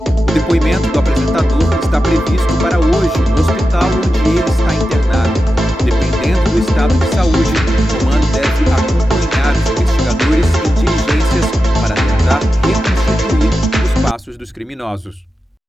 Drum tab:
CC |----------------|----------------|----------------|----------------|
HH |xxoxxxoxxxoxxxox|xxoxxxoxxxoxxxox|xxoxxxoxxxoxxxox|xxoxxxoxxxoxxxox|
SH |----------------|----------------|----------------|----------------|
CP |----------------|----------------|----------------|----------------|
SD |--r------------r|--r------------r|--r------------r|--r-------r----r|
BD |o---o---o---o---|o---o---o---o---|o---o---o---o---|o---o---o---o---|

CC |x---------------|----------------|----------------|----------------|
HH |xxoxxxoxxxoxxxox|xxoxxxoxxxoxxxox|xxoxxxoxxxoxxxox|xxoxxxoxxxoxxxox|
SH |xx-xxx-xxx-xxx-x|xx-xxx-xxx-xxx-x|xx-xxx-xxx-xxx-x|xx-xxx-xxx-xxx-x|
CP |----x-------x---|----x-------x---|----x-------x---|----x-------x---|
SD |--r------------r|--r------------r|--r------------r|--r------------r|
BD |o---o---o---o---|o---o---o---o---|o---o---o---o---|o---o---o---o---|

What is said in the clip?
O depoimento do apresentador está previsto para hoje, no hospital onde ele está internado. Dependendo do estado de saúde, Romano deve acompanhar os investigadores em diligências para tentar reconstituir os passos dos criminosos.